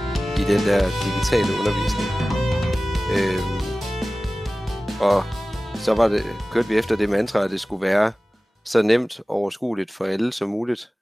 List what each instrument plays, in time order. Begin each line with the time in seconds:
Already playing: picked electric bass B1, clean electric guitar E4 G4, viola F4
0.15 picked electric bass A1, clean electric guitar D4 F4, viola A4, kick, ride
0.37 picked electric bass A1, kick, ride
0.58 clean electric guitar F4 A4, snare, ride
0.79 picked electric bass A1, clean electric guitar G4 B4, viola B4, kick, open hi-hat, ride
1.00 picked electric bass A1, clean electric guitar D4 G4, hi-hat pedal, ride
1.22 clean electric guitar G4 B4, kick, ride
1.34 picked electric bass G1
1.44 snare, ride
1.65 picked electric bass A1, clean electric guitar A4 C5, ride
1.87 clean electric guitar G4 B4, kick, snare
1.98 snare
2.08 picked electric bass G1, clean electric guitar E4 G4
2.20 high tom
2.30 picked electric bass B1, clean electric guitar G4 B5, viola C5, mid tom
2.52 picked electric bass A1, floor tom
2.63 floor tom
2.73 picked electric bass A1, clean electric guitar E4 G4, viola B4, kick, closed hi-hat
2.95 clean electric guitar F4 A4, kick, closed hi-hat
3.06 picked electric bass A1
3.16 snare, closed hi-hat
3.38 picked electric bass G1, clean electric guitar G4 B4, closed hi-hat
3.59 picked electric bass B1, clean electric guitar E4 G4, viola G4, kick, closed hi-hat
3.81 picked electric bass B1, clean electric guitar F4 A4, viola A4, closed hi-hat
4.02 clean electric guitar G4 B4, snare, closed hi-hat
4.24 picked electric bass G1, kick, closed hi-hat
4.46 picked electric bass A1, clean electric guitar E4 G4, viola G4, kick, closed hi-hat
4.67 clean electric guitar F4 A4, viola G4, kick, closed hi-hat
4.79 picked electric bass B1
4.88 viola E4, snare, closed hi-hat
5.10 picked electric bass A1, clean electric guitar G4 B4, closed hi-hat
5.32 clean electric guitar E4 G4, kick, closed hi-hat
5.53 picked electric bass C2, clean electric guitar F4 A4, kick, closed hi-hat
5.74 picked electric bass A1, clean electric guitar E4 G4, viola C5, snare, closed hi-hat
5.97 picked electric bass C2, kick, closed hi-hat
6.18 picked electric bass A1, clean electric guitar C4 G4, viola B4, kick, closed hi-hat
6.40 clean electric guitar F4 A4, kick, closed hi-hat
6.50 picked electric bass A1
6.61 snare, closed hi-hat
6.82 picked electric bass F1, clean electric guitar G4 B4, closed hi-hat
7.04 picked electric bass C2, clean electric guitar C4 G4, viola A4, kick, closed hi-hat
7.26 picked electric bass C2, clean electric guitar F4 A4, closed hi-hat
7.37 viola C5
7.47 clean electric guitar G4 B4, viola B4, snare, closed hi-hat
7.69 picked electric bass A1, kick, closed hi-hat
7.80 viola C5
7.90 picked electric bass A1, clean electric guitar D4 G4, viola B4, closed hi-hat
8.12 clean electric guitar F4 A4, kick, closed hi-hat
8.23 picked electric bass G1
8.34 snare, closed hi-hat
8.55 picked electric bass A1, clean electric guitar G4 B4, closed hi-hat
8.77 clean electric guitar D4 G4, kick, closed hi-hat
8.98 picked electric bass G1, clean electric guitar F4 A4, kick, closed hi-hat
9.20 picked electric bass B1, clean electric guitar D4 G4, snare
9.31 snare
9.42 picked electric bass A1, snare
9.52 snare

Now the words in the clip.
i den der digitale undervisning. Øhm, og så var det, kørte vi efter det mantra, at det skulle være så nemt og overskueligt for alle som muligt.